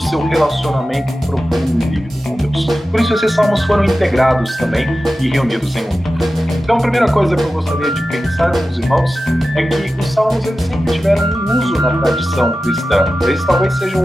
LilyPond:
<<
  \new Staff \with { instrumentName = "Celesta" } { \time 4/4 \key d \dorian \tempo 4 = 103 g''16 a''16 g''16 f''16 g''16 f''16 f''2~ f''8~ | f''8 r8 d'''16 f'''16 a'''8 g'''4 a'''8 g'''8 | a'''4 r2. | r4 d'''16 f'''16 a'''8 g'''4 a'''8 g'''8 |
a'''4 r2 f'''16 d'''16 f'''16 d'''16 | f'''16 d'''16 f'''16 d'''16 f'''16 d'''16 f'''16 d'''16 f'''16 d'''16 f'''16 d'''16 f'''4 | }
  \new Staff \with { instrumentName = "Clean electric guitar" } { \clef bass \time 4/4 \key d \dorian r16 e8 r16 d8 r16 c8 d8 r16 c8 r16 b,16 | r16 e8 r16 d8 r16 c8 d8 r16 c8 r16 b,16 | r16 e8 r16 d8 r8. d8 r16 c8 r16 b,16 | r16 e8 r16 d8 r16 c8 d8 r16 c8 r16 b,16 |
r16 e8 r16 d8 r16 c8 d8 r4 b,16 | r16 e8 r16 d8 r16 c8 d8 r16 c8 r16 b,16 | }
  \new Staff \with { instrumentName = "Fingered electric bass" } { \clef bass \time 4/4 \key d \dorian d,8. c,8 r16 c,16 r16 f,16 e,8 e,8 r16 c,16 r16 | d,8. f,8 r16 a,,16 r16 f,16 f,8. c,8 r16 a,,16 | d,8. c,8 r16 c,16 r16 f,16 e,8 e,8 r16 c,16 r16 | d,8. f,8 r16 a,,16 r16 f,16 f,8. c,8 r16 e,16 |
d,8. c,8 r16 c,16 r16 f,16 e,8 e,8 r16 c,16 r16 | d,8. f,8 r16 a,,16 r16 f,16 f,8. c,8 r16 e,16 | }
  \new DrumStaff \with { instrumentName = "Drums" } \drummode { \time 4/4 <hh bd>8 <hh sn>16 hh16 hh8 hh16 hh16 <hh bd>16 bd16 <hh bd sn>16 hh16 <hh bd>16 bd16 hho16 hh16 | <hh bd>8 <hh sn>8 hh8 hh16 hh16 <hh bd>16 bd16 <hh bd sn>16 sn16 <hh bd>16 bd16 hho16 hh16 | <hh bd>8 <hh sn>16 hh16 hh16 sn16 hho16 <hh sn>16 <hh bd>16 bd16 <hh bd sn>16 <hh sn>16 <hh sn>16 bd16 hh16 hh16 | <hh bd>8 <hh sn>8 hh16 sn16 hh16 <hh sn>16 <hh bd>16 bd16 <hh bd sn>8 <hh bd>16 bd16 hho16 hh16 |
<hh bd>8 <hh sn>16 hh16 <hh sn>8 <hh sn>16 hh16 <hh bd sn>16 bd16 <hh bd sn>16 hh16 <hh bd>16 bd16 hho16 hh16 | <hh bd>8 <hh sn>8 hh8 hh16 hh16 <hh bd>16 bd16 <hh bd sn>8 <hh bd sn>16 bd16 hho16 hh16 | }
>>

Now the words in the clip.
seu relacionamento profundo e vívido com Deus. Por isso, esses salmos foram integrados também e reunidos em um livro. Então, a primeira coisa que eu gostaria de pensar com os irmãos é que os salmos eles sempre tiveram um uso na tradição cristã. Eles talvez sejam